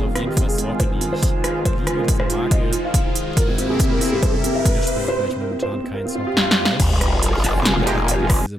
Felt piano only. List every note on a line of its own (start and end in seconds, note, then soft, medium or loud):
0.06 0.13 C4 medium
0.16 0.24 C4 medium
0.27 0.35 G4 medium
0.37 0.46 C4 medium
0.48 0.56 G#4 medium
0.58 0.67 C4 medium
0.70 0.77 C4 medium
0.80 0.89 C5 medium
0.91 0.99 C4 medium
1.01 1.10 C4 medium
1.13 1.57 C5 medium
1.65 1.74 C5 loud
1.77 1.85 F4 medium
1.87 1.96 F4 medium
1.98 2.06 A#4 medium
2.08 2.17 F4 medium
2.20 2.27 C5 medium
2.30 2.39 F4 medium
2.41 2.49 F4 medium
2.51 2.60 D#5 medium
2.63 2.70 F4 medium
2.73 2.81 F4 medium
2.84 3.29 F5 medium
3.37 3.46 A#4 loud
3.48 3.56 C4 medium
3.58 3.67 C4 medium
3.70 3.77 G#4 medium
3.80 3.88 C4 medium
3.91 3.99 A#4 medium
4.01 4.10 C4 medium
4.13 4.20 C4 medium
4.23 4.31 C5 medium
4.34 4.42 C4 medium
4.44 4.53 C4 medium
4.55 5.00 E5 loud
5.08 5.17 C5 loud
5.20 5.27 C4 medium
5.30 5.38 C4 medium
5.41 5.49 A#4 medium
5.51 5.60 C4 medium
5.62 5.70 C5 medium
5.73 5.81 C4 medium
5.84 5.92 C4 medium
5.94 6.03 A#4 medium
6.05 6.13 C4 medium
6.15 6.24 C4 medium
6.27 6.72 G4 medium